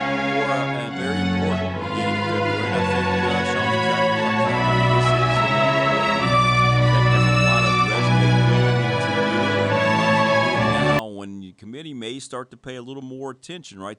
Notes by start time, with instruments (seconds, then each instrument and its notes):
Already playing: double bass section C#2, cello section C#3, viola section C#4, violin section C#5 F5 G#5
0.88 double bass section F#1, cello section F#2, violin section C#4 A4 F#5
1.50 violin section E5
1.80 double bass section G#1, cello section G#2, violin section F4 B4 F5, viola section B4
2.40 violin section F5
2.69 double bass section F#1, cello section F#2, violin section F#4 C#5 A5
3.28 violin section F#5
3.58 double bass section A1, cello section A2, viola section C#5, violin section B5
4.18 violin section A5
4.46 double bass section B1, cello section B2, violin section F#4 D5 B5, viola section E5
5.05 violin section G#5
5.34 double bass section C#2, cello section C#3, violin section E4 C#5 A#5
5.94 violin section A#5
6.22 double bass section B1, cello section B2, violin section F#4 D5 D6, viola section D5
6.81 violin section B5
7.10 violin section E6
7.68 violin section D6
7.96 double bass section B1, cello section B2, violin section E4 D5 G#5, viola section B4
8.54 violin section F#5
8.82 double bass section G#1, cello section G#2, violin section E4 D5 G#5
9.41 violin section G#5
9.68 double bass section A1, cello section A2, violin section E4 C#5 A5, viola section C#5
10.29 violin section G#5
10.57 double bass section D2, cello section D3, violin section F#4 D5 A5, viola section D5